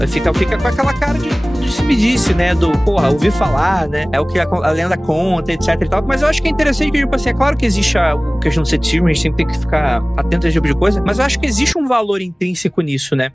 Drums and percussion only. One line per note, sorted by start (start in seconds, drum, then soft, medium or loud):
0.00 closed hi-hat medium
0.00 shaker medium
0.12 open hi-hat medium
0.12 tambourine medium
0.12 shaker medium
0.24 closed hi-hat medium
0.24 shaker medium
0.36 kick loud
0.36 snare medium
0.36 clap loud
0.36 tambourine medium
0.36 shaker medium
0.48 closed hi-hat medium
0.48 shaker medium
0.60 open hi-hat medium
0.60 shaker medium
0.72 closed hi-hat medium
0.72 shaker medium
0.83 kick loud
0.83 shaker medium
0.96 closed hi-hat medium
0.96 shaker medium
1.07 open hi-hat medium
1.07 tambourine medium
1.07 shaker medium
1.20 closed hi-hat medium
1.20 shaker medium
1.31 kick loud
1.31 snare loud
1.31 clap loud
1.31 tambourine loud
1.31 shaker medium
1.44 closed hi-hat medium
1.44 shaker medium
1.55 open hi-hat medium
1.55 tambourine medium
1.55 shaker medium
1.67 closed hi-hat medium
1.67 shaker medium
1.79 kick loud
1.79 tambourine medium
1.79 shaker medium
1.91 closed hi-hat medium
1.91 shaker medium
2.02 open hi-hat medium
2.02 tambourine medium
2.02 shaker medium
2.15 closed hi-hat medium
2.15 shaker medium
2.26 kick loud
2.26 snare medium
2.26 clap loud
2.26 tambourine medium
2.26 shaker medium
2.39 closed hi-hat medium
2.39 shaker medium
2.50 open hi-hat medium
2.50 tambourine soft
2.50 shaker medium
2.63 closed hi-hat medium
2.63 shaker medium
2.74 kick loud
2.74 tambourine soft
2.74 shaker medium
2.86 closed hi-hat medium
2.86 shaker medium
2.98 open hi-hat medium
2.98 tambourine medium
2.98 shaker medium
3.10 closed hi-hat medium
3.10 shaker medium
3.22 kick loud
3.22 high tom medium
3.22 tambourine loud
3.22 shaker medium
3.34 closed hi-hat medium
3.34 shaker medium
3.45 mid tom loud
3.45 open hi-hat medium
3.45 tambourine medium
3.45 shaker medium
3.58 closed hi-hat medium
3.58 floor tom loud
3.58 shaker medium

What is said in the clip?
Fica, fica com aquela cara de do disse-me-disse, né? Do, porra, ouvi falar, né? É o que a, a, lenda conta, etc e tal. Mas eu acho que é interessante que, tipo assim, é claro que existe a, questão do ceticismo, a gente sempre tem que ficar atento a esse tipo de coisa, mas eu acho que existe um valor intrínseco nisso, né?